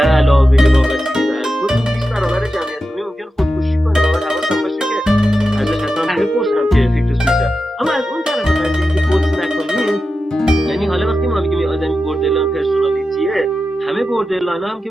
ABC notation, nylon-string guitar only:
X:1
M:3/4
L:1/8
Q:"Swing" 1/4=106
K:Eb
V:1 name="Nylon-string guitar"
C,2 [CEA]2 [CEA]2 | B,2 [FBd]2 [FBd]2 | E,2 [EGB]2 [EGB]2 | A,2 [EAB]2 [EAB]2 |
B,2 [Bcd]2 [Bcd]2 | E,2 [DEG]2 [DEG]2 | [E,B,EBd]6- | [E,B,EBd]6 |]